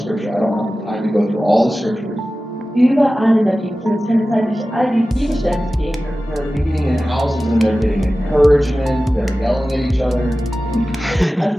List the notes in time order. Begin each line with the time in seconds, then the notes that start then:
Already playing: D#3 G3 A3 D4 F4
0.53 A#5
0.94 finger snap
1.78 D3 F3 A#3
2.18 A5
2.61 finger snap
3.86 A#5
5.11 D#1 D#3 G3 A3 D4 F4, kick, closed hi-hat, crash
5.32 closed hi-hat
5.52 A5, closed hi-hat
5.73 D1, kick, closed hi-hat
5.94 finger snap, closed hi-hat
6.36 closed hi-hat
6.57 D#2, kick
6.78 closed hi-hat
6.98 closed hi-hat
7.19 A#5, closed hi-hat
7.40 closed hi-hat
7.61 finger snap, closed hi-hat
7.82 D#1, kick
8.03 D#1, kick, closed hi-hat
8.44 A#1 D3 F3 A#3 F4, kick, closed hi-hat
8.65 closed hi-hat
8.86 A5, closed hi-hat
9.07 A#1, kick, closed hi-hat
9.28 finger snap, closed hi-hat
9.70 closed hi-hat
9.90 A#1, kick
10.11 closed hi-hat
10.32 closed hi-hat
10.39 closed hi-hat
10.46 closed hi-hat
10.52 A#5, closed hi-hat
10.73 closed hi-hat
10.94 finger snap, closed hi-hat
11.15 A#1, kick